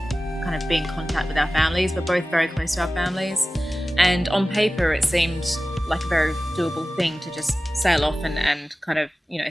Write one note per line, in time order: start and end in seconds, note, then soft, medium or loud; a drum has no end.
0.00 0.11 A#2 medium
0.00 0.12 A3 soft
0.00 0.11 A#3 soft
0.00 0.13 C#5 soft
0.00 0.15 D5 medium
0.00 0.12 A5 loud
0.10 1.05 D#1 loud
0.10 3.51 D#3 medium
0.10 3.52 F3 medium
0.10 3.51 C4 medium
0.10 7.94 C4 medium
0.10 3.52 D#4 medium
0.10 3.52 G4 medium
0.10 3.52 F5 medium
0.10 1.12 G5 loud
0.10 kick loud
0.10 closed hi-hat medium
0.61 closed hi-hat medium
0.85 cross-stick medium
1.09 1.57 D#1 loud
1.09 2.09 F5 medium
1.09 snare loud
1.09 closed hi-hat medium
1.58 2.06 D#2 loud
1.58 kick medium
2.07 closed hi-hat medium
2.57 3.04 A#1 loud
2.57 kick medium
2.81 3.05 D#4 medium
2.81 3.05 G4 medium
3.06 3.30 G4 medium
3.06 3.29 A#4 medium
3.06 snare loud
3.06 closed hi-hat medium
3.30 3.77 A4 medium
3.30 3.77 C5 medium
3.54 4.06 C2 loud
3.54 7.44 C3 medium
3.54 8.46 D#3 medium
3.54 7.45 A#3 medium
3.54 7.45 D#4 medium
3.54 7.94 A#4 medium
3.54 8.46 D5 medium
3.54 7.46 D5 medium
3.54 kick loud
3.54 closed hi-hat medium
3.72 closed hi-hat medium
3.88 closed hi-hat soft
4.04 4.28 A#1 loud
4.04 7.83 G5 medium
4.04 closed hi-hat medium
4.54 8.32 A6 medium
4.54 closed hi-hat medium
4.78 5.73 C2 loud
4.78 kick loud
4.78 cross-stick medium
5.03 snare loud
5.03 closed hi-hat medium
5.54 7.02 D6 loud
5.77 6.52 C2 loud
5.77 kick medium
6.01 closed hi-hat medium
6.50 6.74 G2 medium
7.00 7.49 A#5 loud
7.00 snare loud
7.00 closed hi-hat medium
7.49 7.96 C2 loud
7.49 8.00 A#5 loud
7.49 kick medium
7.49 closed hi-hat medium
7.66 closed hi-hat medium
7.82 closed hi-hat medium
7.97 8.45 F1 loud
7.97 8.46 F3 medium
7.97 8.46 A3 medium
7.97 8.46 D#4 medium
7.97 8.46 G4 medium
7.97 8.46 A4 medium
7.97 8.46 D5 medium
7.97 8.46 A5 loud
7.97 kick loud
7.97 closed hi-hat medium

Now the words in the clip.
kind of be in contact with our families. We're both very close to our families. And on paper it seemed like a very doable thing to just sail off and, and kind of, you know,